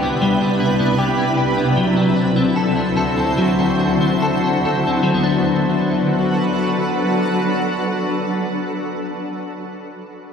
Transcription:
0.00 1.74 C2 medium
0.00 1.74 C3 medium
0.00 0.20 G3 medium
0.00 0.40 B3 medium
0.00 1.74 D4 medium
0.00 0.59 E4 soft
0.00 5.05 E4 medium
0.00 0.97 G4 medium
0.00 1.74 B4 medium
0.22 1.76 G3 medium
0.41 0.78 B3 medium
0.60 1.17 E4 medium
0.79 1.56 B3 medium
0.98 1.36 G4 medium
1.18 1.84 E4 medium
1.37 1.84 G4 medium
1.57 1.84 B3 medium
1.76 5.06 D2 medium
1.76 5.06 D3 medium
1.76 3.37 F#3 medium
1.76 5.05 F#4 medium
1.76 5.06 C5 medium
1.96 2.35 C4 soft
2.16 2.76 D4 medium
2.36 3.16 C4 medium
2.56 2.96 A4 medium
2.77 3.79 D4 soft
2.97 4.21 A4 medium
3.17 3.57 C4 soft
3.38 5.02 F#3 medium
3.59 3.99 C4 soft
3.79 4.43 D4 medium
4.01 4.86 C4 soft
4.22 4.64 A4 medium
4.44 5.23 D4 soft
4.65 5.18 A4 medium
4.87 5.14 C4 soft
5.03 9.38 F#3 medium
5.09 9.38 F#3 medium
5.09 9.38 D4 medium
5.09 9.38 F#4 medium
5.09 9.38 A4 medium
5.09 9.38 B4 medium
5.14 9.50 B3 medium
5.24 9.59 D4 medium

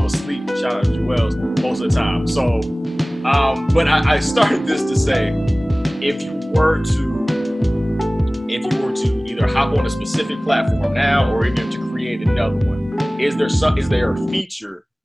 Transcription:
0.00 0.54 G3 medium
0.00 0.55 B3 medium
0.00 0.55 D4 medium
0.00 0.56 E4 medium
0.00 0.51 G4 loud
0.00 0.57 G4 medium
0.14 snare loud
0.14 closed hi-hat medium
0.48 1.51 B4 loud
0.48 closed hi-hat medium
0.70 closed hi-hat soft
0.82 1.42 A1 loud
0.82 1.25 G3 medium
0.82 1.25 B3 medium
0.82 1.26 C4 medium
0.82 1.27 E4 medium
0.82 kick loud
0.82 closed hi-hat medium
0.87 1.27 A4 medium
1.17 kick medium
1.17 closed hi-hat medium
1.38 1.90 G3 medium
1.38 1.89 B3 medium
1.38 1.91 C4 medium
1.38 1.91 E4 medium
1.43 1.92 A4 medium
1.57 snare loud
1.57 closed hi-hat medium
1.89 2.50 A1 loud
1.89 3.05 F3 medium
1.89 3.06 B3 medium
1.89 3.06 D4 medium
1.89 3.07 E4 medium
1.89 kick loud
1.89 closed hi-hat medium
1.94 3.07 A4 loud
2.29 closed hi-hat medium
2.48 kick medium
2.62 closed hi-hat medium
2.85 snare soft
2.99 snare loud
2.99 closed hi-hat medium
3.33 4.36 A4 loud
3.33 kick loud
3.33 closed hi-hat medium
3.56 closed hi-hat soft
3.68 4.28 A1 loud
3.68 4.11 G3 medium
3.68 4.11 C4 medium
3.68 4.12 D4 medium
3.68 4.12 E4 medium
3.68 kick loud
3.68 closed hi-hat medium
3.73 4.13 A4 medium
4.03 kick medium
4.03 closed hi-hat medium
4.24 4.77 G3 medium
4.24 4.78 C4 medium
4.24 4.78 D4 medium
4.24 4.79 E4 medium
4.29 4.80 C5 loud
4.42 snare loud
4.42 closed hi-hat medium
4.71 4.76 F#4 medium
4.77 5.13 G4 medium
4.77 closed hi-hat medium
4.96 5.09 G1 medium
4.96 5.10 G3 medium
4.96 5.12 C4 medium
4.96 5.12 D4 medium
4.96 5.13 E4 medium
4.96 kick medium
5.01 5.14 A4 medium
5.11 5.71 A1 loud
5.11 6.27 G3 medium
5.11 6.27 B3 medium
5.11 6.28 D4 medium
5.11 6.29 E4 medium
5.11 6.51 E5 loud
5.11 closed hi-hat medium
5.16 6.29 B4 medium
5.47 kick medium
5.47 closed hi-hat medium
5.70 kick medium
5.70 snare soft
5.85 snare loud
5.85 closed hi-hat medium
6.20 closed hi-hat medium
6.42 closed hi-hat soft
6.53 7.14 A1 loud
6.53 6.96 A3 medium
6.53 6.97 C4 medium
6.53 6.97 E4 medium
6.53 6.98 G4 medium
6.53 7.29 C5 medium
6.53 kick loud
6.53 closed hi-hat medium
6.58 6.99 C5 medium
6.89 kick medium
6.89 closed hi-hat medium
7.10 7.59 A3 medium
7.10 7.62 C4 medium
7.10 7.61 E4 medium
7.10 7.62 G4 medium
7.15 7.63 D5 medium
7.28 8.00 B4 medium
7.28 snare loud
7.28 closed hi-hat medium
7.45 closed hi-hat medium
7.60 8.21 A1 loud
7.60 8.76 A3 medium
7.60 7.69 B3 medium
7.60 8.77 E4 medium
7.60 8.78 G4 medium
7.60 kick loud
7.64 8.80 C4 medium
7.64 8.78 B4 medium
7.64 closed hi-hat medium
7.99 9.01 A4 medium
7.99 closed hi-hat medium
8.19 kick medium
8.34 closed hi-hat medium
8.64 8.69 F#4 medium
8.71 9.43 G4 medium
8.71 snare loud
8.71 closed hi-hat medium
9.04 kick loud
9.04 closed hi-hat medium
9.28 closed hi-hat soft
9.38 10.00 A1 loud
9.38 10.24 E3 medium
9.38 10.25 G3 medium
9.38 10.24 A3 medium
9.38 10.25 C4 medium
9.38 9.78 B4 medium
9.38 kick loud
9.43 10.26 G4 medium
9.76 10.50 C5 loud
9.76 kick medium
10.14 snare loud
10.46 10.89 E3 medium
10.46 10.89 A3 medium
10.46 10.90 B3 medium
10.46 10.91 C4 medium
10.46 10.81 E5 loud
10.51 10.91 E4 medium
10.68 11.27 G1 medium
10.68 kick medium
10.84 11.20 D5 loud
11.02 11.98 E3 medium
11.02 11.99 G3 medium
11.02 11.98 A3 medium
11.02 12.00 C4 medium
11.07 12.00 G4 medium
11.19 12.30 C5 loud
11.19 kick medium
11.41 kick medium
11.41 snare soft
11.57 snare loud
12.23 12.85 G1 loud
12.23 13.09 F3 medium
12.23 13.10 A3 medium
12.23 13.10 B3 medium
12.23 13.11 D4 medium
12.23 12.94 B4 medium
12.23 kick loud
12.28 13.11 G4 medium
12.61 kick medium
12.92 12.98 G#4 medium
12.98 14.42 A4 medium
12.98 snare medium
13.32 13.75 F3 medium
13.32 13.75 A3 medium
13.32 13.76 B3 medium
13.32 13.76 D4 medium
13.36 13.77 E4 medium
13.53 14.13 F1 medium
13.53 kick medium
13.69 kick medium
13.89 14.42 F3 medium
13.89 14.42 A3 medium
13.89 14.42 B3 medium
13.89 14.42 D4 medium
13.89 kick medium
13.94 14.42 G4 loud
14.28 snare soft

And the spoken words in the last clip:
was asleep. Shout out to Joel's most of the time. So, um, but I, I started this to say, if you were to if you were to either hop on a specific platform now or even to create another one is there so, is there a feature